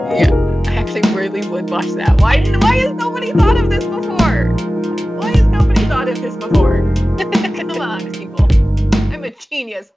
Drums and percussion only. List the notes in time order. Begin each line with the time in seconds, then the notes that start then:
0.24 kick, closed hi-hat
0.64 closed hi-hat
0.87 closed hi-hat
1.03 snare, closed hi-hat
1.42 closed hi-hat
1.68 closed hi-hat
1.82 closed hi-hat
2.05 kick, closed hi-hat
2.19 kick, closed hi-hat
2.45 closed hi-hat
2.61 snare, closed hi-hat
3.01 closed hi-hat
3.26 closed hi-hat
3.39 kick, closed hi-hat
3.81 closed hi-hat
4.03 closed hi-hat
4.19 snare, closed hi-hat
4.58 closed hi-hat
4.84 closed hi-hat
4.98 closed hi-hat
5.22 snare, closed hi-hat
5.34 kick, closed hi-hat
5.60 kick, closed hi-hat
5.76 snare, closed hi-hat
6.15 closed hi-hat
6.41 closed hi-hat
6.55 kick, closed hi-hat
6.96 closed hi-hat
7.18 closed hi-hat
7.34 snare, closed hi-hat
7.74 closed hi-hat
7.99 closed hi-hat
8.14 closed hi-hat
8.37 kick, closed hi-hat
8.50 kick, closed hi-hat
8.77 closed hi-hat
8.92 snare, closed hi-hat